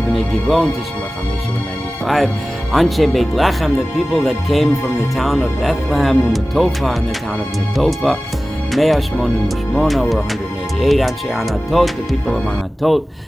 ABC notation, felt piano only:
X:1
M:4/4
L:1/16
Q:"Swing 16ths" 1/4=76
K:Ab
V:1 name="Felt piano"
z16 | z12 [Ge] [Ec] [CA] [A,F]- | [A,F] z12 z3 | z16 |]
V:2 name="Felt piano"
[D,A,B,CF]4 z6 [D,A,B,CF]4 [D,A,B,CA]2 | [E,A,B,CF]6 z4 [E,A,B,CF]4 z2 | [E,A,CDF]6 z4 [E,A,CDE]4 [E,A,CDF]2 | [E,A,B,CF]6 z4 [E,A,B,CF]4 [D,A,B,CF]2 |]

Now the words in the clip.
Bnei Givon, Tishim Chamisha, were 95. Anshe Beit Lechem, the people that came from the town of Bethlehem, Unatofa, and the town of Netofa, Mushmona were 188. Anshe Anatot, the people of Anatot,